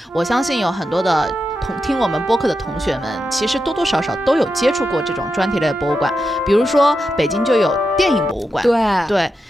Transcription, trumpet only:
0.10 0.79 F4 medium
0.84 1.58 A4 medium
1.56 2.64 G4 medium
2.65 3.00 D4 medium
3.01 3.71 C4 medium
3.74 4.44 G4 medium
4.45 5.15 F4 medium
5.18 5.92 F4 medium
5.90 6.36 E4 medium
6.61 6.98 D4 medium
6.96 7.33 E4 medium
7.33 7.68 F4 medium
7.69 8.04 G4 medium
8.05 8.31 A4 medium

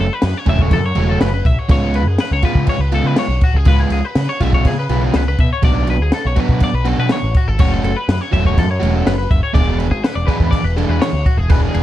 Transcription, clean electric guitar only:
0.00 0.13 A4 medium
0.13 0.38 B4 medium
0.38 0.49 C#5 medium
0.49 0.62 E5 medium
0.62 0.73 C#5 medium
0.73 0.85 A4 medium
0.86 1.10 C#5 medium
1.10 1.21 A4 medium
1.21 1.33 B4 medium
1.34 1.46 B4 medium
1.46 1.59 E5 medium
1.59 1.70 C#5 medium
1.71 1.96 C#5 loud
1.96 2.07 B4 medium
2.07 2.20 G#4 medium
2.20 2.32 B4 medium
2.33 2.44 C#5 medium
2.45 2.69 B4 medium
2.69 2.81 C#5 medium
2.81 2.93 B4 medium
2.94 3.06 A4 medium
3.06 3.18 B4 medium
3.19 3.43 C#5 medium
3.44 3.57 F#4 medium
3.57 3.68 G#4 medium
3.68 3.80 B4 loud
3.80 3.91 G#4 medium
3.92 4.05 G#4 medium
4.05 4.29 B4 medium
4.29 4.42 C#5 medium
4.42 4.54 E5 medium
4.54 4.66 C#5 medium
4.67 4.79 G#4 medium
4.79 5.04 B4 medium
5.04 5.16 G#4 medium
5.16 5.27 B4 medium
5.28 5.40 B4 medium
5.40 5.52 E5 medium
5.53 5.64 C#5 medium
5.64 5.89 D5 loud
5.90 6.01 B4 medium
6.02 6.13 G#4 medium
6.14 6.26 A4 medium
6.27 6.40 C#5 medium
6.40 6.63 B4 medium
6.64 6.75 D5 medium
6.75 6.88 B4 medium
6.88 6.99 A4 medium
7.00 7.11 B4 medium
7.12 7.36 C#5 medium
7.37 7.48 F#4 medium
7.48 7.60 A4 medium
7.60 7.72 C#5 loud
7.72 7.83 A4 medium
7.84 7.97 A4 medium
7.96 8.21 B4 medium
8.21 8.32 C#5 medium
8.33 8.45 E5 medium
8.47 8.58 C#5 medium
8.59 8.70 A4 medium
8.71 8.95 C#5 medium
8.95 9.07 A4 medium
9.07 9.17 B4 medium
9.18 9.31 B4 medium
9.31 9.43 E5 medium
9.43 9.54 C#5 medium
9.54 9.78 D5 loud
9.78 9.91 B4 medium
9.91 10.04 G#4 medium
10.04 10.16 B4 medium
10.16 10.28 D5 medium
10.27 10.52 B4 medium
10.51 10.64 D5 medium
10.64 10.77 B4 medium
10.77 10.89 A4 medium
10.89 11.01 B4 medium
11.02 11.26 C#5 medium
11.26 11.38 F#4 medium
11.38 11.50 G#4 medium
11.50 11.62 B4 loud
11.62 11.73 G#4 medium
11.74 11.83 G#4 medium

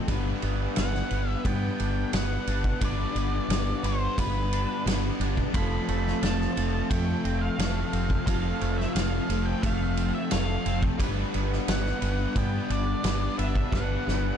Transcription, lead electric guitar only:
0.78 1.31 F#5 medium
1.31 1.47 E5 medium
1.47 2.15 G5 loud
2.16 2.85 F#5 medium
2.85 3.89 D5 loud
3.86 4.20 C5 medium
4.20 4.84 B4 medium
5.55 6.26 B5 loud
6.23 6.90 A5 medium
6.90 7.44 G5 medium
7.41 8.25 F5 medium
8.27 8.77 F5 medium
8.78 8.94 E5 medium
8.95 9.48 F5 medium
9.46 9.64 G5 medium
9.62 10.14 F5 medium
10.15 10.31 E5 medium
10.31 10.83 F5 medium
11.70 12.38 F#5 medium
12.38 12.72 G5 loud
12.72 13.38 D5 loud
13.39 13.74 E5 medium
13.74 14.37 F#5 medium

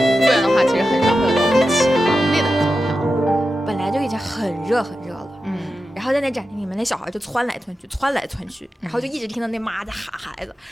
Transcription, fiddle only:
0.00 0.20 E5 loud
0.21 0.29 E5 loud
0.27 0.45 D5 loud
0.46 0.69 C5 loud
0.68 0.76 A#4 medium
0.74 1.00 A4 loud
1.01 1.11 A4 loud
1.09 1.30 A#4 loud
1.28 1.38 A4 medium
1.36 1.53 D5 loud
1.53 1.63 C5 medium
1.62 1.68 E5 medium
1.69 1.82 D5 loud
1.80 1.97 C5 loud
1.96 2.08 A4 medium
2.07 2.86 G4 medium

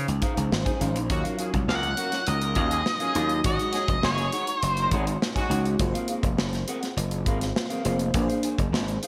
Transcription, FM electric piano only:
0.00 0.81 F3 medium
0.00 0.81 C#4 medium
0.00 0.82 D#4 medium
0.00 0.82 C5 medium
0.81 1.01 F3 medium
0.81 1.01 C#4 medium
0.81 1.01 D#4 medium
0.81 1.01 C5 medium
1.10 1.88 F#3 medium
1.10 1.88 D#4 medium
1.10 1.88 F4 medium
1.10 1.89 C#5 medium
3.15 3.34 F#3 medium
3.15 3.35 D#4 medium
3.15 3.35 F4 medium
3.15 3.35 C#5 medium
3.43 4.22 G#3 medium
3.43 4.22 D#4 medium
3.43 4.22 F#4 medium
3.43 4.23 C#5 medium
5.50 5.69 G#3 medium
5.50 5.69 D#4 medium
5.50 5.70 F#4 medium
5.50 5.70 C#5 medium
5.80 6.57 A#3 medium
5.80 6.58 F4 medium
5.80 6.58 G#4 medium
5.80 6.58 C5 medium
7.84 8.04 A#3 medium
7.84 8.05 F4 medium
7.84 8.05 G#4 medium
7.84 8.05 C5 medium
8.14 8.92 A#3 medium
8.14 8.93 D4 medium
8.14 8.93 G#4 medium
8.14 8.22 B4 medium
8.22 8.96 C5 medium

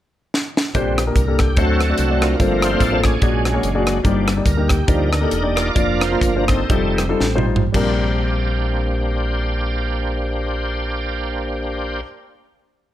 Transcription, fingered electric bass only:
0.75 1.10 A#1 medium
1.16 1.57 C2 medium
1.57 1.92 D2 medium
1.99 2.34 C2 medium
2.40 2.75 G1 medium
2.80 3.16 A1 medium
3.22 3.57 A#1 medium
3.63 3.98 F#1 medium
4.04 4.40 G1 medium
4.46 4.82 D2 medium
4.88 5.25 D2 medium
5.31 5.69 E1 medium
5.76 6.15 F1 medium
6.22 6.63 G1 medium
6.70 7.13 F1 medium
7.21 7.66 A1 medium
7.75 12.01 A#1 medium

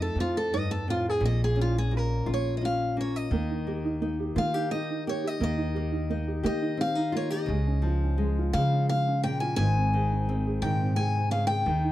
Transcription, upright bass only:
0.00 0.12 F2 loud
0.15 1.17 F2 medium
1.21 2.22 A#1 loud
2.27 3.27 A#1 medium
3.31 4.31 D#2 medium
4.36 5.36 D#3 loud
5.40 6.41 D#2 loud
6.44 7.45 D#3 loud
7.48 8.49 C#2 medium
8.54 9.54 C#3 loud
9.57 10.58 G#1 loud
10.62 11.62 G#2 loud
11.66 11.91 D#2 medium

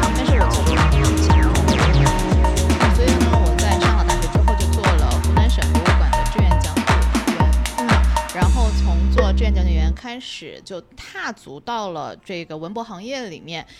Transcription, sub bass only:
0.03 0.19 A#1 medium
0.54 0.69 D#2 loud
0.92 1.00 D#2 medium
1.04 1.12 D#2 loud
1.17 1.33 D#2 loud
1.55 1.71 D#2 medium
2.06 2.22 D#1 medium
2.57 2.73 D#2 loud
2.95 3.03 D#2 medium
3.08 3.16 D#2 loud
3.21 3.36 D#2 loud
3.59 3.75 D#2 loud
4.10 4.25 D#1 medium
4.60 4.76 D#2 loud
4.99 5.06 D#2 medium
5.11 5.19 D#2 loud
5.24 5.40 D#2 medium
5.62 5.78 D#2 loud
6.13 6.29 D#1 medium
8.42 9.90 C2 loud

